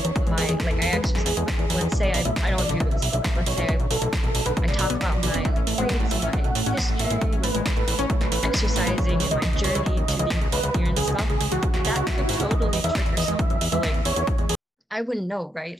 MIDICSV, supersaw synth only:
0, 0, Header, 1, 2, 480
1, 0, Start_track
1, 0, Key_signature, 4, "major"
1, 0, Tempo, 441176
1, 170, Time_signature, 4, 2, 24, 8
1, 15834, End_track
2, 0, Start_track
2, 0, Title_t, "Supersaw synth"
2, 0, Program_c, 0, 81
2, 0, Note_on_c, 0, 73, 99
2, 260, Note_off_c, 0, 73, 0
2, 410, Note_on_c, 0, 68, 96
2, 658, Note_off_c, 0, 68, 0
2, 769, Note_on_c, 0, 69, 91
2, 935, Note_off_c, 0, 69, 0
2, 1009, Note_on_c, 0, 71, 90
2, 1175, Note_off_c, 0, 71, 0
2, 1249, Note_on_c, 0, 68, 98
2, 1994, Note_off_c, 0, 68, 0
2, 2090, Note_on_c, 0, 74, 92
2, 2338, Note_off_c, 0, 74, 0
2, 2450, Note_on_c, 0, 76, 94
2, 2698, Note_off_c, 0, 76, 0
2, 2809, Note_on_c, 0, 74, 85
2, 2975, Note_off_c, 0, 74, 0
2, 3050, Note_on_c, 0, 76, 102
2, 3298, Note_off_c, 0, 76, 0
2, 3409, Note_on_c, 0, 76, 90
2, 3658, Note_off_c, 0, 76, 0
2, 3770, Note_on_c, 0, 73, 95
2, 4100, Note_off_c, 0, 73, 0
2, 4249, Note_on_c, 0, 69, 93
2, 4497, Note_off_c, 0, 69, 0
2, 4610, Note_on_c, 0, 69, 88
2, 4775, Note_off_c, 0, 69, 0
2, 4850, Note_on_c, 0, 71, 86
2, 5015, Note_off_c, 0, 71, 0
2, 5089, Note_on_c, 0, 74, 94
2, 5834, Note_off_c, 0, 74, 0
2, 5929, Note_on_c, 0, 76, 88
2, 6178, Note_off_c, 0, 76, 0
2, 6290, Note_on_c, 0, 78, 95
2, 6538, Note_off_c, 0, 78, 0
2, 6649, Note_on_c, 0, 76, 87
2, 6815, Note_off_c, 0, 76, 0
2, 6890, Note_on_c, 0, 78, 97
2, 7138, Note_off_c, 0, 78, 0
2, 7250, Note_on_c, 0, 78, 91
2, 7498, Note_off_c, 0, 78, 0
2, 7610, Note_on_c, 0, 76, 94
2, 7940, Note_off_c, 0, 76, 0
2, 8090, Note_on_c, 0, 71, 96
2, 8338, Note_off_c, 0, 71, 0
2, 8451, Note_on_c, 0, 71, 91
2, 8616, Note_off_c, 0, 71, 0
2, 8690, Note_on_c, 0, 73, 87
2, 8855, Note_off_c, 0, 73, 0
2, 8930, Note_on_c, 0, 71, 95
2, 9674, Note_off_c, 0, 71, 0
2, 9771, Note_on_c, 0, 73, 89
2, 10018, Note_off_c, 0, 73, 0
2, 10130, Note_on_c, 0, 75, 98
2, 10378, Note_off_c, 0, 75, 0
2, 10490, Note_on_c, 0, 73, 90
2, 10655, Note_off_c, 0, 73, 0
2, 10730, Note_on_c, 0, 75, 93
2, 10978, Note_off_c, 0, 75, 0
2, 11092, Note_on_c, 0, 75, 95
2, 11339, Note_off_c, 0, 75, 0
2, 11451, Note_on_c, 0, 71, 101
2, 11781, Note_off_c, 0, 71, 0
2, 11930, Note_on_c, 0, 68, 92
2, 12178, Note_off_c, 0, 68, 0
2, 12290, Note_on_c, 0, 68, 88
2, 12455, Note_off_c, 0, 68, 0
2, 12531, Note_on_c, 0, 66, 91
2, 12696, Note_off_c, 0, 66, 0
2, 12771, Note_on_c, 0, 66, 96
2, 13515, Note_off_c, 0, 66, 0
2, 13611, Note_on_c, 0, 75, 88
2, 13858, Note_off_c, 0, 75, 0
2, 13971, Note_on_c, 0, 76, 99
2, 14218, Note_off_c, 0, 76, 0
2, 14331, Note_on_c, 0, 75, 88
2, 14496, Note_off_c, 0, 75, 0
2, 14571, Note_on_c, 0, 76, 97
2, 14818, Note_off_c, 0, 76, 0
2, 14931, Note_on_c, 0, 76, 96
2, 15178, Note_off_c, 0, 76, 0
2, 15290, Note_on_c, 0, 73, 98
2, 15621, Note_off_c, 0, 73, 0
2, 15770, Note_on_c, 0, 68, 92
2, 15834, Note_off_c, 0, 68, 0
2, 15834, End_track
0, 0, End_of_file